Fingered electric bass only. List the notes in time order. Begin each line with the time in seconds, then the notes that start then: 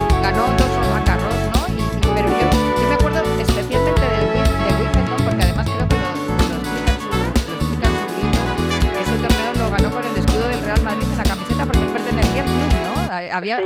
0.10 F#1
0.47 A1
0.59 F#1
0.83 C#2
1.07 A1
1.31 F#1
1.68 A1
1.79 A1
1.92 A#1
2.03 B1
2.41 D2
2.52 D2
2.77 B1
3.00 B1
3.25 A1
3.49 B1
3.74 F#1
3.97 F#1
4.35 A1
4.46 F#1
4.70 C#2
4.95 F#2
5.19 F#2
5.32 A2
5.43 A1
5.55 C#2
5.80 A1
5.91 B1
6.29 A1
6.40 B1
6.64 A1
7.13 B1
7.61 D#2
7.85 E2
8.23 D2
8.34 B1
8.58 E2
9.06 D2
9.55 A#1
9.79 B1
10.16 A1
10.28 B1
10.53 A1
11.02 B1
11.50 D#2
11.74 E2
12.11 D2
12.23 B1
12.47 E2
12.96 D2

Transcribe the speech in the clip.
ganó dos Roland Garros, ¿no? Y, y- pero yo yo me acuerdo especialmente del Wim- de Wimbledon porque además creo que lo, lo explica en su lo explica en su libro que ese torneo lo ganó con el escudo del Real Madrid en la camiseta porque él pertenecía al club, ¿no? Había Sí.